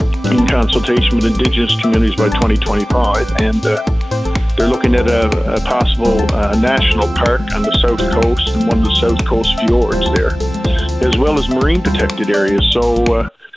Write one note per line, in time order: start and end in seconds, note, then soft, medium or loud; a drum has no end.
0.00 0.11 A2 loud
0.00 0.22 G3 medium
0.00 0.22 C4 medium
0.00 6.06 C4 medium
0.00 12.54 C4 medium
0.00 0.22 D4 medium
0.00 0.05 A4 medium
0.00 0.22 B4 medium
0.00 8.67 G5 medium
0.00 13.28 G5 medium
0.00 0.93 B5 medium
0.00 4.80 D6 medium
0.00 kick loud
0.00 ride medium
0.00 downlifter medium
0.14 finger snap soft
0.14 closed hi-hat soft
0.24 0.35 A2 medium
0.24 0.94 G3 medium
0.24 0.94 C4 medium
0.24 0.94 D4 medium
0.24 0.95 B4 loud
0.24 open hi-hat loud
0.38 0.69 A1 loud
0.38 0.44 A5 medium
0.38 closed hi-hat medium
0.48 finger snap loud
0.48 kick loud
0.48 ride medium
0.62 closed hi-hat medium
0.73 0.84 G1 medium
0.73 0.77 A4 medium
0.73 open hi-hat loud
0.87 closed hi-hat medium
0.96 1.30 A1 loud
0.96 2.15 G3 medium
0.96 2.15 C4 medium
0.96 2.15 D4 medium
0.96 1.02 A4 medium
0.96 2.16 B4 medium
0.96 kick loud
0.96 ride medium
1.11 closed hi-hat medium
1.21 open hi-hat loud
1.35 1.43 A1 loud
1.35 closed hi-hat medium
1.45 1.53 A4 medium
1.45 finger snap loud
1.45 kick loud
1.45 ride medium
1.69 1.80 A2 medium
1.69 open hi-hat loud
1.83 1.89 E5 medium
1.83 closed hi-hat medium
1.94 2.04 A2 loud
1.94 1.98 A4 medium
1.94 kick loud
1.94 ride medium
2.08 closed hi-hat soft
2.17 2.29 A2 medium
2.17 2.88 G3 medium
2.17 2.88 C4 medium
2.17 2.88 D4 medium
2.17 2.88 B4 loud
2.17 open hi-hat loud
2.32 2.63 A1 loud
2.32 2.38 A5 medium
2.32 closed hi-hat medium
2.42 finger snap loud
2.42 kick loud
2.42 ride medium
2.56 closed hi-hat medium
2.66 2.77 G1 medium
2.66 2.71 A4 medium
2.66 open hi-hat loud
2.80 closed hi-hat medium
2.90 3.24 A1 loud
2.90 4.09 G3 medium
2.90 4.09 C4 medium
2.90 4.09 D4 medium
2.90 2.95 A4 medium
2.90 4.09 B4 medium
2.90 kick loud
2.90 ride medium
3.04 closed hi-hat medium
3.14 open hi-hat loud
3.29 3.36 A1 loud
3.29 closed hi-hat medium
3.39 3.47 A4 medium
3.39 finger snap loud
3.39 kick loud
3.39 ride medium
3.53 open hi-hat medium
3.63 3.74 A2 medium
3.63 open hi-hat loud
3.77 3.83 E5 medium
3.77 closed hi-hat medium
3.87 3.98 A2 loud
3.87 3.92 A4 medium
3.87 kick loud
3.87 ride medium
4.01 finger snap soft
4.01 closed hi-hat soft
4.11 4.22 A2 medium
4.11 4.19 C5 loud
4.11 open hi-hat loud
4.25 4.56 A1 loud
4.25 4.31 A4 medium
4.25 closed hi-hat medium
4.35 finger snap loud
4.35 kick loud
4.35 ride medium
4.50 closed hi-hat medium
4.60 4.71 G1 medium
4.60 4.65 E5 medium
4.60 open hi-hat loud
4.74 4.83 A4 medium
4.74 closed hi-hat medium
4.83 5.17 D2 loud
4.83 12.58 F3 medium
4.83 6.02 G3 medium
4.83 6.02 E4 medium
4.83 6.03 F4 medium
4.83 4.89 A4 medium
4.83 6.03 C5 medium
4.83 12.54 E6 medium
4.83 kick loud
4.83 ride medium
4.98 5.01 A4 medium
4.98 12.58 C5 medium
4.98 closed hi-hat medium
5.08 open hi-hat loud
5.22 5.30 D2 loud
5.22 closed hi-hat medium
5.22 muted conga soft
5.32 5.40 A4 medium
5.32 finger snap loud
5.32 kick loud
5.32 ride medium
5.46 high conga medium
5.46 low conga medium
5.56 5.67 D1 medium
5.56 open hi-hat loud
5.70 5.76 E5 medium
5.70 closed hi-hat medium
5.77 5.92 D1 loud
5.77 9.96 E6 medium
5.77 kick loud
5.77 ride medium
5.77 muted conga soft
5.95 closed hi-hat soft
6.04 6.16 D1 medium
6.04 6.75 G3 medium
6.04 6.75 E4 medium
6.04 6.75 F4 medium
6.04 6.75 C5 loud
6.04 open hi-hat loud
6.04 high conga medium
6.19 6.50 D2 loud
6.19 6.25 A5 medium
6.19 closed hi-hat medium
6.29 finger snap loud
6.29 kick loud
6.29 ride medium
6.43 closed hi-hat medium
6.53 6.64 C2 medium
6.53 6.58 A4 medium
6.53 open hi-hat loud
6.67 closed hi-hat medium
6.67 high conga medium
6.77 7.11 D2 loud
6.77 7.96 G3 medium
6.77 7.96 E4 medium
6.77 7.96 F4 medium
6.77 6.82 A4 medium
6.77 7.96 C5 medium
6.77 kick loud
6.77 ride medium
6.91 6.95 A4 medium
6.91 closed hi-hat medium
7.02 open hi-hat loud
7.16 7.24 D2 loud
7.16 closed hi-hat medium
7.16 muted conga medium
7.26 7.34 A4 medium
7.26 finger snap loud
7.26 kick loud
7.26 ride medium
7.39 high conga medium
7.39 low conga medium
7.50 7.61 D1 medium
7.50 open hi-hat loud
7.64 7.70 E5 medium
7.64 closed hi-hat medium
7.64 muted conga soft
7.74 7.85 D1 loud
7.74 kick loud
7.74 ride medium
7.88 finger snap soft
7.88 closed hi-hat soft
7.88 muted conga medium
7.98 8.09 D1 loud
7.98 8.68 G3 medium
7.98 8.68 E4 medium
7.98 8.69 F4 medium
7.98 8.69 C5 loud
7.98 open hi-hat loud
7.98 high conga medium
8.12 8.43 D2 loud
8.12 8.18 A5 medium
8.12 closed hi-hat medium
8.23 finger snap loud
8.23 kick loud
8.23 ride medium
8.37 closed hi-hat medium
8.47 8.58 C2 medium
8.47 8.52 A4 medium
8.47 open hi-hat loud
8.60 closed hi-hat medium
8.60 high conga medium
8.71 9.04 D2 loud
8.71 9.89 G3 medium
8.71 9.89 E4 medium
8.71 9.90 F4 medium
8.71 8.76 A4 medium
8.71 9.90 C5 medium
8.71 12.54 A5 medium
8.71 kick loud
8.71 ride medium
8.85 8.89 A4 medium
8.85 closed hi-hat medium
8.95 open hi-hat loud
9.09 9.17 D2 loud
9.09 closed hi-hat medium
9.09 muted conga medium
9.19 9.27 A4 medium
9.19 finger snap loud
9.19 kick loud
9.19 ride medium
9.34 high conga medium
9.34 low conga medium
9.44 9.54 D1 medium
9.44 open hi-hat loud
9.58 9.63 E5 medium
9.58 closed hi-hat medium
9.68 9.79 D1 loud
9.68 kick loud
9.68 ride medium
9.68 muted conga medium
9.82 closed hi-hat soft
9.91 10.03 D1 loud
9.91 10.62 G3 medium
9.91 10.62 E4 medium
9.91 10.62 F4 medium
9.91 10.62 C5 loud
9.91 open hi-hat loud
9.91 high conga medium
10.06 10.37 D2 loud
10.06 10.12 A5 medium
10.06 closed hi-hat medium
10.16 finger snap loud
10.16 kick loud
10.16 ride medium
10.30 closed hi-hat medium
10.40 10.51 C2 medium
10.40 10.45 A4 medium
10.40 open hi-hat loud
10.54 closed hi-hat medium
10.54 high conga medium
10.64 10.98 D2 loud
10.64 11.83 G3 medium
10.64 11.83 E4 medium
10.64 11.83 F4 medium
10.64 10.69 A4 medium
10.64 11.83 C5 medium
10.64 kick loud
10.64 ride medium
10.79 10.82 A4 medium
10.79 closed hi-hat medium
10.89 open hi-hat loud
11.03 11.11 D2 loud
11.03 closed hi-hat medium
11.03 muted conga medium
11.13 11.21 A4 medium
11.13 finger snap loud
11.13 kick loud
11.13 ride medium
11.26 open hi-hat medium
11.26 high conga medium
11.26 low conga medium
11.37 11.48 D1 medium
11.37 open hi-hat loud
11.51 11.57 E5 medium
11.51 closed hi-hat medium
11.51 muted conga soft
11.61 11.72 D1 loud
11.61 kick loud
11.61 ride medium
11.75 finger snap soft
11.75 closed hi-hat soft
11.75 muted conga medium
11.85 11.96 D2 medium
11.85 12.55 G3 medium
11.85 12.56 E4 medium
11.85 12.56 F4 medium
11.85 12.56 C5 loud
11.85 open hi-hat loud
11.85 high conga medium
11.99 12.07 D2 medium
11.99 12.05 A4 medium
11.99 closed hi-hat medium
12.10 finger snap loud
12.10 ride medium
12.24 closed hi-hat medium
12.34 12.39 D5 loud
12.34 open hi-hat loud
12.48 closed hi-hat medium
12.48 high conga loud
12.58 12.91 A1 loud
12.58 13.28 G3 medium
12.58 13.28 C4 medium
12.58 13.28 D4 medium
12.58 13.28 B4 medium
12.58 13.28 G5 medium
12.58 13.28 B5 medium
12.58 13.28 D6 medium
12.58 kick loud
12.67 13.28 B5 medium
12.72 closed hi-hat medium
12.82 open hi-hat loud
12.90 13.28 D5 medium
12.96 13.04 A1 medium
12.96 closed hi-hat medium
12.96 muted conga medium
13.06 finger snap loud
13.06 kick loud
13.21 high conga medium
13.21 low conga medium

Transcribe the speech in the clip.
in consultation with Indigenous communities by 2025, and uh, they're looking at a, a possible uh, national park on the south coast and one of the south coast fjords there, as well as marine protected areas. So.